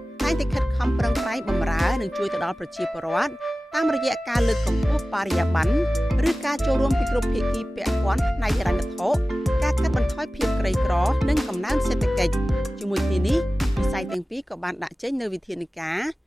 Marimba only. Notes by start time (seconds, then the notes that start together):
0.20 A3 C4 E4 G4
0.84 A3 C4 E4 G4
1.47 A3 C4 E4 G4
4.67 A3 C4 E4 A4
5.31 A3 C4 E4 A4
5.94 E4 B4
6.10 A3 C4 E4 C5
6.58 E4 A4
6.74 A3 C4 E4 G4
7.22 A3 C4 F4 A4
7.86 A3 C4 F4 A4
8.50 F4 A4
8.66 A3 C4 F4 A4
9.14 F4 A4
9.30 A3 C4 F4 A4
9.77 A3 C4 E4 G4
10.41 A3 C4 E4 A4
11.05 E4 A4
11.21 A3 C4 E4 A4
11.69 E4 G4
11.85 A3 C4 E4 G4
12.33 G3 C4 D4 G4
12.96 G3 C4 D4 G4
13.60 D4 G4
13.76 G3 C4 D4 G4